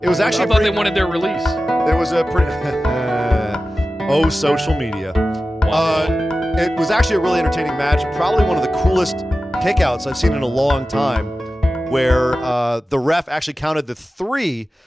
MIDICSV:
0, 0, Header, 1, 3, 480
1, 0, Start_track
1, 0, Tempo, 462606
1, 554, Time_signature, 12, 3, 24, 8
1, 12991, End_track
2, 0, Start_track
2, 0, Title_t, "Kora"
2, 0, Program_c, 0, 46
2, 0, Note_on_c, 0, 45, 79
2, 0, Note_on_c, 0, 76, 65
2, 0, Note_on_c, 0, 78, 65
2, 72, Note_on_c, 0, 52, 77
2, 188, Note_off_c, 0, 76, 0
2, 318, Note_on_c, 0, 69, 68
2, 542, Note_off_c, 0, 52, 0
2, 554, Note_on_c, 0, 52, 85
2, 555, Note_on_c, 0, 74, 64
2, 594, Note_off_c, 0, 78, 0
2, 606, Note_off_c, 0, 45, 0
2, 672, Note_on_c, 0, 76, 69
2, 787, Note_on_c, 0, 78, 65
2, 907, Note_off_c, 0, 76, 0
2, 911, Note_on_c, 0, 76, 74
2, 1027, Note_off_c, 0, 74, 0
2, 1031, Note_on_c, 0, 74, 72
2, 1149, Note_off_c, 0, 76, 0
2, 1153, Note_on_c, 0, 76, 67
2, 1267, Note_off_c, 0, 78, 0
2, 1267, Note_on_c, 0, 64, 82
2, 1271, Note_on_c, 0, 78, 69
2, 1389, Note_off_c, 0, 76, 0
2, 1393, Note_on_c, 0, 76, 73
2, 1507, Note_off_c, 0, 74, 0
2, 1511, Note_on_c, 0, 74, 72
2, 1631, Note_on_c, 0, 73, 70
2, 1685, Note_off_c, 0, 69, 0
2, 1745, Note_on_c, 0, 59, 83
2, 1745, Note_on_c, 0, 71, 70
2, 1862, Note_off_c, 0, 73, 0
2, 1866, Note_on_c, 0, 73, 79
2, 1928, Note_off_c, 0, 74, 0
2, 1992, Note_on_c, 0, 74, 75
2, 2043, Note_off_c, 0, 52, 0
2, 2108, Note_off_c, 0, 73, 0
2, 2112, Note_on_c, 0, 73, 76
2, 2228, Note_off_c, 0, 71, 0
2, 2232, Note_on_c, 0, 71, 72
2, 2272, Note_off_c, 0, 78, 0
2, 2355, Note_on_c, 0, 69, 71
2, 2466, Note_off_c, 0, 76, 0
2, 2467, Note_off_c, 0, 71, 0
2, 2469, Note_on_c, 0, 50, 80
2, 2471, Note_on_c, 0, 71, 68
2, 2532, Note_off_c, 0, 73, 0
2, 2589, Note_off_c, 0, 69, 0
2, 2593, Note_on_c, 0, 69, 77
2, 2709, Note_on_c, 0, 67, 72
2, 2826, Note_off_c, 0, 69, 0
2, 2830, Note_on_c, 0, 69, 71
2, 2893, Note_off_c, 0, 64, 0
2, 2946, Note_off_c, 0, 71, 0
2, 2949, Note_on_c, 0, 57, 83
2, 2950, Note_on_c, 0, 71, 72
2, 3068, Note_off_c, 0, 67, 0
2, 3072, Note_on_c, 0, 67, 66
2, 3141, Note_off_c, 0, 74, 0
2, 3194, Note_on_c, 0, 66, 74
2, 3309, Note_on_c, 0, 64, 68
2, 3430, Note_on_c, 0, 43, 80
2, 3480, Note_off_c, 0, 50, 0
2, 3492, Note_off_c, 0, 66, 0
2, 3678, Note_off_c, 0, 59, 0
2, 3911, Note_on_c, 0, 76, 68
2, 4147, Note_on_c, 0, 55, 83
2, 4197, Note_off_c, 0, 69, 0
2, 4226, Note_off_c, 0, 71, 0
2, 4537, Note_off_c, 0, 67, 0
2, 4628, Note_on_c, 0, 50, 83
2, 4678, Note_off_c, 0, 55, 0
2, 4866, Note_off_c, 0, 76, 0
2, 4871, Note_on_c, 0, 76, 64
2, 4917, Note_off_c, 0, 43, 0
2, 4917, Note_off_c, 0, 50, 0
2, 4935, Note_off_c, 0, 64, 0
2, 5022, Note_off_c, 0, 57, 0
2, 5344, Note_on_c, 0, 45, 86
2, 5346, Note_on_c, 0, 78, 70
2, 5833, Note_on_c, 0, 52, 77
2, 5943, Note_off_c, 0, 76, 0
2, 6073, Note_on_c, 0, 69, 65
2, 6298, Note_off_c, 0, 52, 0
2, 6310, Note_on_c, 0, 52, 83
2, 6347, Note_off_c, 0, 78, 0
2, 6355, Note_off_c, 0, 45, 0
2, 6425, Note_on_c, 0, 79, 69
2, 6549, Note_on_c, 0, 78, 69
2, 6658, Note_off_c, 0, 79, 0
2, 6662, Note_on_c, 0, 79, 68
2, 6779, Note_off_c, 0, 78, 0
2, 6784, Note_on_c, 0, 78, 76
2, 6904, Note_on_c, 0, 76, 67
2, 7028, Note_on_c, 0, 64, 77
2, 7029, Note_on_c, 0, 74, 67
2, 7142, Note_on_c, 0, 73, 70
2, 7264, Note_on_c, 0, 71, 72
2, 7386, Note_off_c, 0, 69, 0
2, 7390, Note_on_c, 0, 69, 70
2, 7508, Note_off_c, 0, 71, 0
2, 7510, Note_on_c, 0, 59, 74
2, 7513, Note_on_c, 0, 71, 67
2, 7621, Note_off_c, 0, 73, 0
2, 7625, Note_on_c, 0, 73, 72
2, 7629, Note_off_c, 0, 79, 0
2, 7688, Note_off_c, 0, 74, 0
2, 7737, Note_off_c, 0, 71, 0
2, 7741, Note_on_c, 0, 71, 66
2, 7784, Note_off_c, 0, 78, 0
2, 7794, Note_off_c, 0, 52, 0
2, 7864, Note_off_c, 0, 69, 0
2, 7868, Note_on_c, 0, 69, 74
2, 7976, Note_off_c, 0, 76, 0
2, 7984, Note_on_c, 0, 67, 76
2, 8098, Note_off_c, 0, 69, 0
2, 8102, Note_on_c, 0, 69, 71
2, 8218, Note_off_c, 0, 71, 0
2, 8220, Note_on_c, 0, 50, 79
2, 8222, Note_on_c, 0, 71, 71
2, 8282, Note_off_c, 0, 73, 0
2, 8338, Note_off_c, 0, 69, 0
2, 8342, Note_on_c, 0, 69, 72
2, 8460, Note_off_c, 0, 67, 0
2, 8464, Note_on_c, 0, 67, 76
2, 8590, Note_on_c, 0, 66, 69
2, 8653, Note_off_c, 0, 64, 0
2, 8707, Note_off_c, 0, 67, 0
2, 8710, Note_on_c, 0, 57, 78
2, 8711, Note_on_c, 0, 67, 70
2, 8825, Note_off_c, 0, 66, 0
2, 8830, Note_on_c, 0, 66, 67
2, 8944, Note_off_c, 0, 67, 0
2, 8948, Note_on_c, 0, 67, 66
2, 9070, Note_on_c, 0, 64, 65
2, 9191, Note_on_c, 0, 43, 79
2, 9234, Note_off_c, 0, 50, 0
2, 9253, Note_off_c, 0, 66, 0
2, 9426, Note_on_c, 0, 76, 66
2, 9444, Note_off_c, 0, 59, 0
2, 9498, Note_off_c, 0, 71, 0
2, 9670, Note_on_c, 0, 74, 71
2, 9709, Note_off_c, 0, 69, 0
2, 9901, Note_on_c, 0, 59, 79
2, 10149, Note_on_c, 0, 73, 64
2, 10413, Note_off_c, 0, 67, 0
2, 10499, Note_off_c, 0, 76, 0
2, 10616, Note_on_c, 0, 45, 80
2, 10617, Note_on_c, 0, 76, 69
2, 10675, Note_off_c, 0, 43, 0
2, 10696, Note_off_c, 0, 64, 0
2, 10783, Note_off_c, 0, 57, 0
2, 10819, Note_off_c, 0, 74, 0
2, 11096, Note_off_c, 0, 76, 0
2, 11100, Note_on_c, 0, 76, 66
2, 11326, Note_off_c, 0, 45, 0
2, 11335, Note_off_c, 0, 73, 0
2, 11338, Note_on_c, 0, 45, 82
2, 11340, Note_on_c, 0, 73, 75
2, 11821, Note_off_c, 0, 73, 0
2, 11825, Note_on_c, 0, 73, 62
2, 11835, Note_off_c, 0, 59, 0
2, 12065, Note_on_c, 0, 52, 79
2, 12119, Note_off_c, 0, 45, 0
2, 12173, Note_off_c, 0, 76, 0
2, 12306, Note_off_c, 0, 73, 0
2, 12310, Note_on_c, 0, 73, 63
2, 12551, Note_on_c, 0, 71, 69
2, 12792, Note_on_c, 0, 67, 83
2, 12991, Note_off_c, 0, 52, 0
2, 12991, Note_off_c, 0, 67, 0
2, 12991, Note_off_c, 0, 71, 0
2, 12991, Note_off_c, 0, 73, 0
2, 12991, End_track
3, 0, Start_track
3, 0, Title_t, "Calabash"
3, 78, Note_on_c, 9, 38, 59
3, 182, Note_off_c, 9, 38, 0
3, 555, Note_on_c, 9, 36, 69
3, 658, Note_off_c, 9, 36, 0
3, 796, Note_on_c, 9, 38, 69
3, 900, Note_off_c, 9, 38, 0
3, 913, Note_on_c, 9, 38, 23
3, 1016, Note_off_c, 9, 38, 0
3, 1026, Note_on_c, 9, 36, 64
3, 1130, Note_off_c, 9, 36, 0
3, 1393, Note_on_c, 9, 38, 20
3, 1497, Note_off_c, 9, 38, 0
3, 1511, Note_on_c, 9, 36, 64
3, 1511, Note_on_c, 9, 38, 70
3, 1614, Note_off_c, 9, 36, 0
3, 1614, Note_off_c, 9, 38, 0
3, 1752, Note_on_c, 9, 38, 20
3, 1856, Note_off_c, 9, 38, 0
3, 1990, Note_on_c, 9, 36, 74
3, 2094, Note_off_c, 9, 36, 0
3, 2473, Note_on_c, 9, 36, 76
3, 2473, Note_on_c, 9, 38, 25
3, 2577, Note_off_c, 9, 36, 0
3, 2577, Note_off_c, 9, 38, 0
3, 2955, Note_on_c, 9, 36, 69
3, 2955, Note_on_c, 9, 38, 64
3, 3059, Note_off_c, 9, 36, 0
3, 3059, Note_off_c, 9, 38, 0
3, 3438, Note_on_c, 9, 36, 70
3, 3541, Note_off_c, 9, 36, 0
3, 3677, Note_on_c, 9, 38, 66
3, 3781, Note_off_c, 9, 38, 0
3, 3801, Note_on_c, 9, 38, 23
3, 3904, Note_off_c, 9, 38, 0
3, 3925, Note_on_c, 9, 36, 71
3, 4029, Note_off_c, 9, 36, 0
3, 4278, Note_on_c, 9, 38, 21
3, 4382, Note_off_c, 9, 38, 0
3, 4394, Note_on_c, 9, 36, 73
3, 4394, Note_on_c, 9, 38, 78
3, 4498, Note_off_c, 9, 36, 0
3, 4498, Note_off_c, 9, 38, 0
3, 4869, Note_on_c, 9, 36, 75
3, 4973, Note_off_c, 9, 36, 0
3, 5113, Note_on_c, 9, 38, 62
3, 5217, Note_off_c, 9, 38, 0
3, 5351, Note_on_c, 9, 36, 71
3, 5351, Note_on_c, 9, 38, 25
3, 5455, Note_off_c, 9, 36, 0
3, 5455, Note_off_c, 9, 38, 0
3, 5831, Note_on_c, 9, 36, 66
3, 5831, Note_on_c, 9, 38, 65
3, 5935, Note_off_c, 9, 36, 0
3, 5935, Note_off_c, 9, 38, 0
3, 6308, Note_on_c, 9, 36, 62
3, 6412, Note_off_c, 9, 36, 0
3, 6543, Note_on_c, 9, 38, 63
3, 6647, Note_off_c, 9, 38, 0
3, 6665, Note_on_c, 9, 38, 21
3, 6769, Note_off_c, 9, 38, 0
3, 6781, Note_on_c, 9, 36, 63
3, 6885, Note_off_c, 9, 36, 0
3, 7022, Note_on_c, 9, 38, 20
3, 7126, Note_off_c, 9, 38, 0
3, 7259, Note_on_c, 9, 36, 72
3, 7259, Note_on_c, 9, 38, 68
3, 7362, Note_off_c, 9, 36, 0
3, 7362, Note_off_c, 9, 38, 0
3, 7377, Note_on_c, 9, 38, 22
3, 7481, Note_off_c, 9, 38, 0
3, 7618, Note_on_c, 9, 38, 22
3, 7722, Note_off_c, 9, 38, 0
3, 7741, Note_on_c, 9, 36, 69
3, 7741, Note_on_c, 9, 38, 22
3, 7845, Note_off_c, 9, 36, 0
3, 7845, Note_off_c, 9, 38, 0
3, 7858, Note_on_c, 9, 38, 19
3, 7961, Note_off_c, 9, 38, 0
3, 7979, Note_on_c, 9, 38, 63
3, 8082, Note_off_c, 9, 38, 0
3, 8098, Note_on_c, 9, 38, 18
3, 8202, Note_off_c, 9, 38, 0
3, 8219, Note_on_c, 9, 36, 65
3, 8322, Note_off_c, 9, 36, 0
3, 8340, Note_on_c, 9, 38, 19
3, 8444, Note_off_c, 9, 38, 0
3, 8465, Note_on_c, 9, 38, 19
3, 8569, Note_off_c, 9, 38, 0
3, 8700, Note_on_c, 9, 36, 63
3, 8700, Note_on_c, 9, 38, 57
3, 8803, Note_off_c, 9, 36, 0
3, 8803, Note_off_c, 9, 38, 0
3, 9176, Note_on_c, 9, 36, 69
3, 9280, Note_off_c, 9, 36, 0
3, 9298, Note_on_c, 9, 38, 53
3, 9401, Note_off_c, 9, 38, 0
3, 9661, Note_on_c, 9, 36, 66
3, 9661, Note_on_c, 9, 38, 19
3, 9765, Note_off_c, 9, 36, 0
3, 9765, Note_off_c, 9, 38, 0
3, 9780, Note_on_c, 9, 38, 22
3, 9884, Note_off_c, 9, 38, 0
3, 9897, Note_on_c, 9, 38, 63
3, 10001, Note_off_c, 9, 38, 0
3, 10142, Note_on_c, 9, 36, 64
3, 10246, Note_off_c, 9, 36, 0
3, 10501, Note_on_c, 9, 38, 52
3, 10605, Note_off_c, 9, 38, 0
3, 10622, Note_on_c, 9, 36, 70
3, 10622, Note_on_c, 9, 38, 20
3, 10726, Note_off_c, 9, 36, 0
3, 10726, Note_off_c, 9, 38, 0
3, 10982, Note_on_c, 9, 38, 22
3, 11086, Note_off_c, 9, 38, 0
3, 11104, Note_on_c, 9, 36, 71
3, 11104, Note_on_c, 9, 38, 75
3, 11208, Note_off_c, 9, 36, 0
3, 11208, Note_off_c, 9, 38, 0
3, 11580, Note_on_c, 9, 36, 62
3, 11580, Note_on_c, 9, 38, 70
3, 11684, Note_off_c, 9, 36, 0
3, 11684, Note_off_c, 9, 38, 0
3, 12069, Note_on_c, 9, 36, 70
3, 12173, Note_off_c, 9, 36, 0
3, 12191, Note_on_c, 9, 38, 49
3, 12295, Note_off_c, 9, 38, 0
3, 12557, Note_on_c, 9, 36, 62
3, 12557, Note_on_c, 9, 38, 20
3, 12661, Note_off_c, 9, 36, 0
3, 12661, Note_off_c, 9, 38, 0
3, 12674, Note_on_c, 9, 38, 22
3, 12778, Note_off_c, 9, 38, 0
3, 12792, Note_on_c, 9, 38, 65
3, 12896, Note_off_c, 9, 38, 0
3, 12991, End_track
0, 0, End_of_file